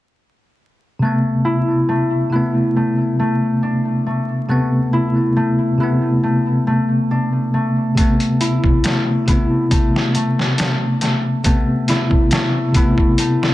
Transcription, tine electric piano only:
0.99 2.26 C3 medium
0.99 2.28 A3 medium
1.05 2.29 B3 medium
2.30 4.44 C3 medium
2.30 4.45 A3 medium
2.36 4.47 B3 medium
4.49 4.73 C3 medium
4.49 4.74 A3 medium
4.49 4.75 B3 medium
5.78 7.91 C3 medium
5.78 7.93 A3 medium
5.83 7.94 B3 medium
7.95 9.22 C3 medium
7.95 9.23 A3 medium
8.01 9.25 B3 medium
9.25 11.39 C3 medium
9.25 11.40 A3 medium
9.31 11.42 B3 medium
11.44 11.69 C3 medium
11.44 11.69 A3 medium
11.44 11.70 B3 medium
12.73 13.53 C3 medium
12.73 13.53 A3 medium
12.78 13.53 B3 medium

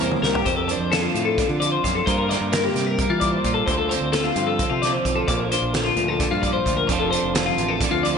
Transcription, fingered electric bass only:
0.00 0.16 E2 medium
0.22 0.41 C2 medium
0.46 0.73 F2 loud
0.80 1.07 F2 medium
1.14 1.42 A2 medium
1.49 1.76 D3 medium
1.84 2.02 F#2 medium
2.07 2.34 G2 medium
2.41 2.68 G2 medium
2.74 3.02 C3 medium
3.10 3.37 E3 medium
3.44 3.62 A#2 medium
3.67 3.94 D2 loud
4.01 4.28 D2 medium
4.36 4.63 G2 medium
4.71 4.98 C3 medium
5.05 5.23 B1 loud
5.28 5.55 A#1 loud
5.62 5.89 A#1 medium
5.96 6.23 D2 medium
6.32 6.58 G2 medium
6.66 6.84 D2 medium
6.89 7.15 F1 medium
7.23 7.50 F1 medium
7.58 7.84 A1 medium
7.91 8.18 D2 medium

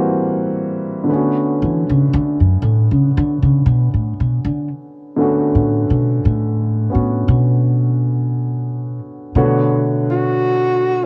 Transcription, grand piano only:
0.00 1.09 E3 medium
0.00 1.09 G3 soft
0.00 1.09 A#3 soft
0.00 1.10 C4 soft
0.00 1.10 F#4 medium
1.04 5.15 D3 soft
1.04 5.17 A3 soft
1.09 5.17 B3 soft
1.09 5.19 C#4 soft
1.15 5.20 F#4 soft
5.16 9.34 D3 soft
5.16 9.34 A3 soft
5.16 6.89 B3 soft
5.21 6.90 C#4 soft
5.21 6.91 F#4 soft
6.90 9.34 B3 soft
6.90 9.35 C#4 soft
6.90 9.35 F#4 soft
9.36 11.05 D3 medium
9.36 11.05 A3 soft
9.36 11.05 B3 soft
9.36 11.05 F#4 medium
9.36 11.05 C#5 soft

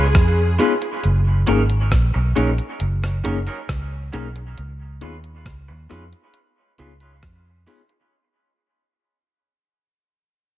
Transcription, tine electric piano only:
0.59 0.72 B3 medium
0.59 0.72 D#4 medium
0.59 0.73 F4 medium
0.59 0.73 G#4 medium
0.82 0.90 F4 soft
0.82 0.91 G#4 soft
1.48 1.61 A#3 medium
1.48 1.61 C#4 medium
1.48 1.61 D#4 medium
1.48 1.61 G#4 loud
2.36 2.49 A#3 medium
2.36 2.49 C#4 medium
2.36 2.49 D#4 medium
2.36 2.49 G#4 loud
3.24 3.38 A#3 medium
3.24 3.38 C#4 medium
3.24 3.38 D#4 medium
3.24 3.38 G#4 loud
4.13 4.26 A#3 medium
4.13 4.26 C#4 medium
4.13 4.26 D#4 medium
4.13 4.27 G#4 medium
4.35 4.44 D#4 soft
4.35 4.44 G#4 soft
5.01 5.15 B3 medium
5.01 5.15 D#4 medium
5.01 5.15 F4 medium
5.01 5.15 G#4 loud
5.90 6.03 B3 medium
5.90 6.03 D#4 medium
5.90 6.03 F4 medium
5.90 6.03 G#4 medium
6.79 6.92 B3 medium
6.79 6.92 D#4 medium
6.79 6.92 F4 medium
6.79 6.92 G#4 loud
7.67 7.80 B3 medium
7.67 7.80 D#4 medium
7.67 7.80 F4 medium
7.67 7.81 G#4 medium
7.90 7.98 F4 soft
7.90 7.98 G#4 soft

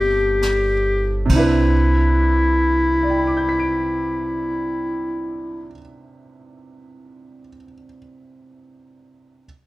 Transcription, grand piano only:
0.00 1.27 G3 medium
0.00 1.30 C4 soft
0.00 1.32 D4 soft
0.00 1.31 E4 soft
0.00 1.31 A4 soft
0.00 1.32 B4 medium
1.26 5.66 C3 medium
1.30 5.70 C4 medium
1.30 5.73 D4 medium
1.35 5.76 E4 medium
1.35 5.79 B4 medium
3.03 7.39 D5 soft
3.10 7.46 G5 soft
3.18 7.55 B5 soft
3.27 7.64 D6 soft
3.37 7.73 G6 soft
3.49 7.85 B6 soft
3.59 7.96 D7 soft

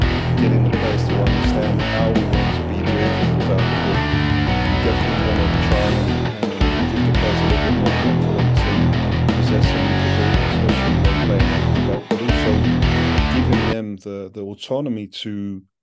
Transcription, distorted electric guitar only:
0.02 0.18 E2 medium
0.02 0.19 B2 loud
0.19 0.36 E2 medium
0.19 0.37 B2 medium
0.38 0.66 E2 medium
0.38 0.66 B2 medium
0.73 0.90 F#2 medium
0.73 0.90 C#3 medium
0.91 1.08 E2 medium
0.91 1.09 B2 medium
1.09 1.25 E2 medium
1.09 1.26 B2 medium
1.27 1.43 E2 medium
1.27 1.44 B2 loud
1.44 1.62 E2 medium
1.44 1.62 B2 medium
1.63 1.81 E2 medium
1.63 1.79 B2 medium
1.80 1.97 A2 medium
1.80 1.97 E3 medium
1.98 2.14 E2 medium
1.98 2.15 B2 medium
2.16 2.33 E2 medium
2.16 2.33 B2 medium
2.34 2.50 E2 medium
2.34 2.51 B2 medium
2.51 2.80 E2 medium
2.51 2.80 B2 medium
2.86 3.21 F#2 medium
2.86 3.22 C#3 loud
2.86 3.22 F#3 medium
3.22 3.39 E2 medium
3.22 3.39 B2 medium
3.40 3.57 E2 medium
3.40 3.57 B2 medium
3.58 3.93 E2 medium
3.58 3.93 B2 loud
3.58 3.94 E3 medium
3.94 4.46 D3 medium
3.94 4.47 A3 loud
3.94 4.47 D4 loud
4.47 5.00 B2 medium
4.47 5.00 F#3 medium
4.47 5.01 B3 medium
5.01 5.71 E2 medium
5.01 5.72 B2 medium
5.01 5.72 E3 medium
5.72 5.89 E2 loud
5.72 5.89 B2 medium
5.91 6.07 E2 medium
5.91 6.07 B2 medium
6.08 6.24 E2 medium
6.08 6.26 B2 medium
6.25 muted distorted electric guitar stroke medium
6.61 6.78 D3 medium
6.61 6.78 A3 loud
6.79 6.95 E2 medium
6.79 6.96 B2 medium
6.96 7.14 E2 medium
6.96 7.14 B2 medium
7.15 7.49 E2 loud
7.15 7.49 B2 loud
7.15 7.50 E3 loud
7.50 7.67 D3 medium
7.50 7.67 A3 loud
7.68 7.85 E2 medium
7.68 7.85 B2 medium
7.86 8.03 E2 medium
7.86 8.03 B2 loud
8.04 8.32 E2 medium
8.04 8.32 B2 medium
8.39 8.57 E2 medium
8.39 8.57 B2 medium
8.57 8.73 G2 medium
8.57 8.74 D3 loud
8.76 8.92 E2 medium
8.76 8.92 B2 medium
8.93 9.10 E2 medium
8.93 9.10 B2 medium
9.12 9.28 E2 medium
9.12 9.29 B2 medium
9.29 9.46 E2 medium
9.29 9.46 B2 medium
9.47 9.64 E2 medium
9.47 9.64 B2 medium
9.65 10.34 F#2 medium
9.65 10.34 C#3 medium
9.65 10.34 F#3 loud
10.35 10.51 E2 medium
10.35 10.51 B2 loud
10.52 10.70 E2 medium
10.52 10.68 B2 medium
10.69 10.86 C3 medium
10.69 10.86 G3 loud
10.87 11.05 E2 medium
10.87 11.04 B2 medium
11.05 11.21 D3 loud
11.05 11.22 A3 loud
11.22 11.38 E2 medium
11.22 11.39 B2 medium
11.39 11.56 E2 loud
11.39 11.56 B2 loud
11.57 11.74 E2 medium
11.57 11.75 B2 medium
11.76 11.92 E2 medium
11.76 11.94 B2 medium
11.93 muted distorted electric guitar stroke medium
12.29 12.45 D3 loud
12.29 12.46 A3 loud
12.46 12.63 E2 medium
12.46 12.63 B2 medium
12.64 12.81 E2 medium
12.64 12.82 B2 medium
12.82 13.17 E2 medium
12.82 13.17 B2 loud
12.82 13.17 E3 loud
13.17 13.34 D3 medium
13.17 13.34 A3 loud
13.35 13.52 E2 medium
13.35 13.52 B2 medium
13.53 13.70 E2 loud
13.53 13.70 B2 loud

